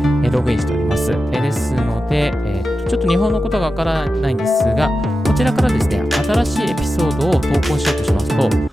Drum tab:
HH |----------------|----------------|----------------|xxxxxxx-xxxxxxx-|
CP |----------------|----------------|----------------|--------x-------|
BD |----------------|----------------|----------------|o--o-o----o-----|

HH |xxxxxxo-xxxxxxx-|
CP |------x-x-------|
BD |---o-o----o---o-|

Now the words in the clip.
えログインしております。えですので、えーっと、ちょっと日本のことがわからないんですが、こちらからですね、新しいエピソードを投稿しようとしますと、